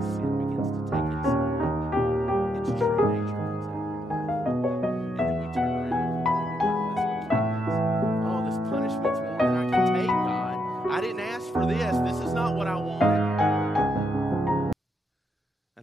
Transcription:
0.00 0.87 C#2 medium
0.00 0.58 G#2 soft
0.00 0.88 F3 soft
0.00 0.93 D#4 medium
0.00 0.93 F4 medium
0.23 0.89 C#3 soft
0.58 0.91 G#2 soft
0.92 1.59 D#2 medium
1.24 1.61 A#2 soft
1.24 1.61 C#4 medium
1.60 2.98 D#2 medium
1.60 1.96 D#4 medium
1.92 2.27 G4 medium
1.97 2.66 A#2 soft
2.28 2.84 G4 medium
2.32 3.00 G3 soft
2.68 3.01 A#2 soft
2.81 3.00 A#4 medium
2.98 4.77 G#4 medium
3.03 4.42 G#2 medium
3.38 4.08 D#3 soft
3.74 4.44 D#4 soft
4.10 4.45 D#3 soft
4.10 4.26 G#5 soft
4.28 4.45 F5 medium
4.46 5.17 B2 medium
4.46 4.63 D#5 medium
4.64 5.15 C#5 medium
4.82 5.18 F#3 soft
4.82 5.21 D#5 medium
5.19 7.28 E2 medium
5.19 5.53 E5 medium
5.55 6.93 B2 soft
5.55 5.93 F#5 medium
5.91 7.28 E3 soft
5.91 6.24 G#5 medium
6.26 6.63 B5 medium
6.60 7.30 G#3 soft
6.60 6.98 G#5 medium
6.96 7.29 F#5 medium
7.30 9.38 A2 medium
7.30 8.32 E5 medium
7.67 9.03 E3 soft
8.02 9.38 A3 soft
8.72 9.40 C#4 medium
9.05 9.42 C#5 medium
9.40 11.50 B2 medium
9.40 9.77 D#5 medium
9.72 10.12 F#5 medium
9.77 11.15 F#3 medium
10.09 12.95 B5 medium
10.13 11.51 D#4 medium
10.84 11.53 F#4 medium
11.55 12.98 E2 medium
11.92 12.99 B2 medium
12.25 12.99 E3 medium
13.01 13.74 G#2 medium
13.01 13.37 D#5 medium
13.01 13.36 F5 medium
13.38 13.75 D#3 medium
13.38 13.74 F#5 medium
13.38 13.74 G#5 medium
13.75 14.73 C#2 medium
13.75 14.51 G#5 medium
13.95 14.68 G#2 soft
14.14 14.48 C#3 soft
14.32 14.73 F3 soft
14.47 14.73 C#3 soft
14.47 14.73 A#5 medium
14.69 14.73 G#2 soft

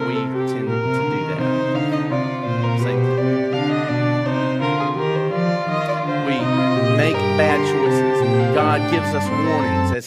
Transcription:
0.00 0.66 C3 medium
0.00 0.15 A#4 medium
0.15 0.22 A4 medium
0.33 0.67 G4 medium
0.67 0.74 A#2 medium
0.67 1.39 A#4 medium
0.85 1.04 C3 medium
1.03 1.20 D3 medium
1.21 1.40 D#3 medium
1.38 1.74 C3 medium
1.38 2.13 D#4 medium
1.38 1.77 C5 loud
1.75 2.12 D3 medium
1.75 1.92 F5 medium
1.92 1.99 D#5 medium
2.11 2.48 C3 medium
2.11 2.82 F4 medium
2.11 2.44 D5 medium
2.45 2.84 A#2 medium
2.45 2.65 C5 medium
2.63 2.80 A#4 medium
2.81 3.18 B2 medium
2.81 3.55 G4 medium
2.81 2.98 B4 medium
2.99 3.19 C5 medium
3.18 3.54 C3 medium
3.18 3.54 D5 medium
3.52 3.91 D3 medium
3.52 4.24 D4 medium
3.52 3.71 F5 loud
3.71 3.90 D#5 medium
3.88 4.25 B2 medium
3.88 4.27 D5 medium
4.25 4.63 C3 medium
4.25 4.60 D#4 medium
4.25 4.61 C5 loud
4.61 4.96 D3 medium
4.61 4.96 F4 medium
4.61 4.79 A#4 medium
4.80 4.87 G#4 medium
4.97 5.32 D#3 medium
4.97 5.31 G4 medium
4.97 5.17 A#4 medium
5.16 5.32 C5 medium
5.32 5.68 F3 medium
5.32 6.41 F4 medium
5.32 5.68 D5 medium
5.69 6.04 D#3 medium
5.69 5.87 D#5 loud
5.88 5.95 D5 medium
6.05 6.40 D3 medium
6.05 6.40 C5 medium
6.40 6.77 C3 medium
6.40 6.59 D#4 medium
6.40 7.15 D#5 loud
6.57 6.78 F4 medium
6.76 7.13 A#2 medium
6.76 6.96 G4 medium
6.94 7.12 G#4 medium
7.12 7.51 G2 medium
7.12 8.59 G4 medium
7.12 7.88 A#4 medium
7.12 7.50 G5 loud
7.49 7.85 D3 medium
7.49 7.69 C6 medium
7.67 7.85 A#5 loud
7.85 8.21 C3 medium
7.85 8.59 C5 medium
7.85 8.24 A5 medium
8.22 8.56 A#2 medium
8.22 8.41 G5 loud
8.40 8.56 F5 medium
8.57 8.93 A2 medium
8.57 9.28 D4 medium
8.57 9.32 D5 medium
8.57 8.64 F#5 loud
8.74 8.94 G5 loud
8.92 9.32 G2 medium
8.92 9.28 A5 medium
9.28 9.65 A2 medium
9.28 9.95 C4 medium
9.28 9.95 A4 medium
9.28 9.46 C6 loud
9.47 9.64 A#5 loud
9.64 9.95 F#2 medium
9.64 9.95 A5 medium

